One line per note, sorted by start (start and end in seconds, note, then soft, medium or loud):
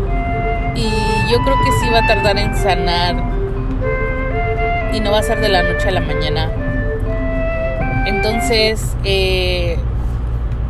0.07 0.21 C4 medium
0.07 0.78 F5 medium
0.32 0.47 A4 medium
0.57 0.72 C4 medium
0.82 1.11 A4 medium
0.82 1.33 A5 medium
1.31 1.47 C4 medium
1.31 1.84 B5 medium
1.58 1.72 A4 medium
1.82 1.97 B3 medium
1.82 2.32 A5 medium
2.07 2.22 G4 medium
2.32 2.47 B3 medium
2.32 2.60 G5 medium
2.57 2.86 G4 medium
2.57 3.32 F5 medium
3.07 3.21 B3 medium
3.32 3.46 G4 medium
3.57 3.71 C4 medium
3.81 3.97 A4 medium
3.81 4.32 C5 medium
4.07 4.22 C4 medium
4.31 4.61 A4 medium
4.31 4.55 F5 medium
4.56 4.82 F5 medium
4.81 4.96 C4 medium
4.81 5.21 E5 medium
5.06 5.21 A4 medium
5.19 6.06 D5 medium
5.31 5.46 C4 medium
5.56 5.71 A4 medium
5.81 5.96 C4 medium
6.06 6.35 A4 medium
6.06 6.47 C5 medium
6.45 6.57 E5 medium
6.56 6.71 C4 medium
6.56 6.92 D5 medium
6.82 6.96 A4 medium
7.06 7.35 C4 medium
7.06 7.83 E5 medium
7.55 7.70 C5 medium
7.80 7.95 C4 medium
7.80 8.32 G5 medium
8.05 8.20 G4 medium
8.31 8.45 C4 medium
8.31 8.56 F5 medium
8.56 8.68 G4 medium
8.56 8.68 E5 medium